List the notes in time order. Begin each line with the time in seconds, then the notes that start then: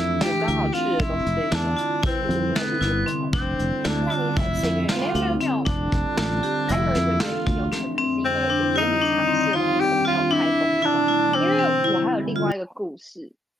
Already playing: F2 E4
0.21 G4, snare, closed hi-hat
0.48 D2 E4, closed hi-hat
0.73 C4 F4, closed hi-hat
0.99 F1 C4 E4, kick, closed hi-hat
1.26 F1, closed hi-hat
1.51 E2 D4 E4, snare, closed hi-hat
1.76 F4, closed hi-hat
2.03 C4 E4, kick, closed hi-hat
2.29 F2, closed hi-hat
2.56 B3 A4, snare, closed hi-hat
2.81 G1 E4, snare, closed hi-hat
3.06 C4, closed hi-hat
3.33 F1 C4 D4, kick, closed hi-hat
3.59 F1, closed hi-hat
3.84 D2 D4 E4, snare, closed hi-hat
4.10 F4, closed hi-hat
4.36 F1 E4, kick, closed hi-hat
4.63 F2, snare, closed hi-hat
4.88 F4, snare, closed hi-hat
5.15 D2 D4, closed hi-hat
5.40 C4, closed hi-hat
5.65 F1 D4, kick, closed hi-hat
5.92 F1, kick, closed hi-hat
6.17 A1 F4, snare, closed hi-hat
6.43 G4, closed hi-hat
6.68 F1 F3 E4, closed hi-hat
6.95 F2, snare, closed hi-hat
7.20 F4 A4, snare, closed hi-hat
7.46 D2 F4, kick, closed hi-hat
7.72 C4, snare, closed hi-hat
7.98 C4
8.25 C4
8.50 D4
8.76 D#4 E4
9.02 D4
9.28 C4
9.53 D#4 F4
9.80 G4
10.05 F4
10.31 D4 E4
10.82 D4 E4
11.08 E4
11.33 C4 D4
11.59 C4
11.84 E4
12.36 F4